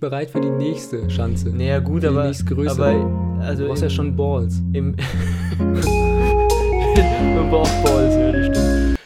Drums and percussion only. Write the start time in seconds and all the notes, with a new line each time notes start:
5.82 open hi-hat
6.50 closed hi-hat
6.96 kick, ride
7.64 snare
7.86 cross-stick, closed hi-hat
8.55 open hi-hat